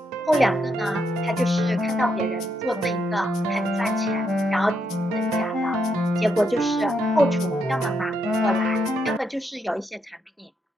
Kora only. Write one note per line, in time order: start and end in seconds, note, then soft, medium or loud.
0.00 0.32 F3 medium
0.00 1.50 C4 medium
0.00 0.38 F4 medium
0.00 0.77 A#4 medium
0.00 0.12 C5 medium
0.12 0.32 C5 medium
0.33 1.62 F3 medium
0.33 1.52 C5 medium
0.74 1.16 F5 medium
0.95 2.27 A4 medium
1.16 2.16 F5 medium
1.37 1.99 F4 medium
1.58 2.87 D3 medium
1.99 3.23 F4 medium
2.20 2.67 A3 medium
2.61 3.89 A#4 medium
2.82 4.12 F3 medium
2.82 4.01 C5 medium
3.24 3.44 F4 medium
3.45 3.86 F4 medium
3.65 4.65 F5 medium
3.86 5.38 F4 medium
4.07 5.37 D3 medium
4.69 5.17 A3 medium
5.11 6.38 A#4 medium
5.32 6.62 F3 medium
5.32 6.51 C5 medium
5.74 5.94 F4 medium
5.94 6.36 F4 medium
6.16 7.15 F5 medium
6.36 6.98 F4 medium
6.57 7.87 D3 medium
6.99 8.29 F4 medium
7.19 7.67 A3 medium
7.61 8.75 A#4 medium
7.81 9.11 F3 medium
8.13 8.33 F5 medium
8.23 8.44 E5 medium
8.34 9.17 F5 medium
8.44 9.17 F4 medium
8.44 9.17 E5 medium
8.55 8.96 D5 medium
8.65 8.85 C5 medium
8.75 9.16 A#4 medium
8.85 9.06 C5 medium
8.96 9.17 D5 medium
9.06 9.17 D3 medium
9.06 9.17 C5 medium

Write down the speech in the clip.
后两个呢，他就是看到别人做这一个很赚钱，然后自己增加的，结果就是后厨要么忙不过来。要么就是有一些产品